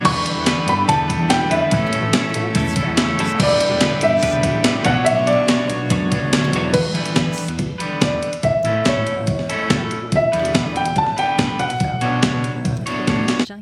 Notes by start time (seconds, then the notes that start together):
0.03 E2 D3 E3 G3 B3 B4 D5 G5 B5 C#6 E6, kick, crash
0.25 muted clean electric guitar stroke, closed hi-hat
0.36 E2
0.45 D3 G3 B3 B4, snare, closed hi-hat
0.66 G2 B5, muted clean electric guitar stroke, closed hi-hat
0.88 E2 D3 G3 B3 B4 A5, kick, closed hi-hat
1.08 G3 B3 B4, muted clean electric guitar stroke, kick, closed hi-hat
1.19 E2
1.29 D3 E3 G3 B3 G5, muted clean electric guitar stroke, snare, closed hi-hat
1.33 B4
1.41 snare
1.49 E2 D3 G3 B3 B4 E5, closed hi-hat
1.71 A1 A2 A3 C#4 E4 A4 C#5 E5 A5, muted clean electric guitar stroke, kick, closed hi-hat
1.93 muted clean electric guitar stroke, closed hi-hat
2.01 A1
2.13 A3 C#4 E4, snare, closed hi-hat
2.17 A4
2.34 A1, muted clean electric guitar stroke, closed hi-hat
2.55 E2 A3 C#4 E4 A4, kick, closed hi-hat
2.75 C#4 E4 A4, kick, closed hi-hat
2.86 E2
2.95 A2 A3 C#4 E4 A4, muted clean electric guitar stroke, snare, closed hi-hat
3.09 snare
3.18 F#1 A3 C#4 E4 A4, closed hi-hat
3.38 E1 D3 E3 G3 B4 G5 D6, muted clean electric guitar stroke, kick, crash
3.42 B3 B4 D5
3.60 muted clean electric guitar stroke, closed hi-hat
3.69 E1
3.81 D3 G3 B3 B4, snare, closed hi-hat
4.01 G1 E5, muted clean electric guitar stroke, closed hi-hat
4.22 E1 D3 G3 B3 B4, kick, closed hi-hat
4.43 G3 B3 B4, kick, closed hi-hat
4.54 A1
4.64 D3 E3 G3 B3 B4, muted clean electric guitar stroke, snare, closed hi-hat
4.84 B1 B2 F#3 B3 D4 F#4 C#5 F#5 C#6, kick, closed hi-hat
5.04 B1 B2 F#3 B3 D4 E5, muted clean electric guitar stroke, closed hi-hat
5.09 F#4 C#5
5.27 D5, muted clean electric guitar stroke, closed hi-hat
5.38 B1
5.48 B3 D4 F#4 C#5, snare, closed hi-hat
5.69 B1, muted clean electric guitar stroke, closed hi-hat
5.90 F#2 B3 D4 F#4 C#5, kick, closed hi-hat
6.10 C#2 B3 D4 F#4 C#5, muted clean electric guitar stroke, kick, closed hi-hat
6.30 D2 B2 F#3 B3 D4, muted clean electric guitar stroke, snare, closed hi-hat
6.34 F#4 C#5
6.52 E2 B3 D4 F#4 C#5, closed hi-hat
6.56 C#5
6.73 E2 B4, kick, closed hi-hat, crash
6.94 D3 E3 G3 B3 B4, closed hi-hat
7.05 closed hi-hat
7.15 D3 G3 B3 B4, kick, snare, closed hi-hat
7.27 E3
7.38 closed hi-hat
7.48 E2, closed hi-hat
7.59 kick, closed hi-hat
7.78 D3 G3 B3 B4, closed hi-hat
8.01 E2 D3 G3 B3 B4 D5, kick, snare, closed hi-hat
8.23 closed hi-hat
8.33 closed hi-hat
8.43 A1 E5, kick, closed hi-hat
8.64 A2 A3 C#4 E4 A4, closed hi-hat
8.85 A3 C#4 E4 A4 C#5, kick, snare, closed hi-hat
8.96 A2
9.07 closed hi-hat
9.17 A1
9.27 kick, closed hi-hat
9.39 snare
9.49 A3 C#4 E4 A4, closed hi-hat
9.70 F#1 A3 C#4 E4 A4, kick, snare, closed hi-hat
9.91 closed hi-hat
10.12 E1 E5, kick, closed hi-hat
10.32 E2 D3 G3 B3 B4, closed hi-hat
10.45 closed hi-hat
10.54 D3 G3 B3 B4, kick, snare, closed hi-hat
10.66 E2
10.76 G5, closed hi-hat
10.85 E1, closed hi-hat
10.96 A5, kick, closed hi-hat
11.06 snare
11.17 D3 G3 B3 B4 G5, closed hi-hat
11.38 A1 D3 G3 B3 B4, kick, snare, closed hi-hat
11.59 B1 F#5, closed hi-hat
11.70 closed hi-hat
11.80 kick, closed hi-hat
12.01 B2 B3 D4 F#4 C#5, closed hi-hat
12.22 B3 D4 F#4 C#5, kick, snare, closed hi-hat
12.34 B2
12.44 closed hi-hat
12.55 B1
12.65 kick, closed hi-hat
12.86 B3 D4 F#4 C#5, closed hi-hat
13.07 A2 B3 D4 F#4 C#5, kick, snare, closed hi-hat
13.28 snare, closed hi-hat
13.40 snare